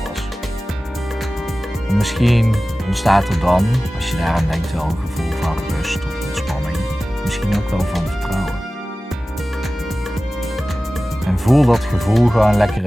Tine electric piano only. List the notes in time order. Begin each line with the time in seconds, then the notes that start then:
Already playing: G3 A#3 D4 F4 A#4
0.69 G3 C4 D4 D#4 A#4
1.10 G3 C4 D4 D#4 A#4
1.63 G3 C4 D4 D#4 G4
2.01 G3 C4 D4 D#4 A#4
2.79 G3 B3 D4 F4 G#4
3.58 G3 B3 D4 F4 G4
4.64 G3 C4 D4 D#4 A#4
5.32 G3 C4 D4 D#4 A#4
5.84 G3 C4 D4 D#4 A#4
6.22 G3 C4 D4 D#4 G4
7.01 G3 A#3 D4 F4 A#4
7.80 G3 A#3 D4 F4 F#4
7.88 G4
9.11 G3 C4 D4 D#4 A#4
9.53 G3 C4 D4 D#4 A#4
10.05 G3 C4 D4 D#4 C5
10.43 G3 A#3 C4 D#4 B4
10.51 C5
11.22 G3 B3 D4 F4 G#4
12.01 G3 B3 D4 F4 G4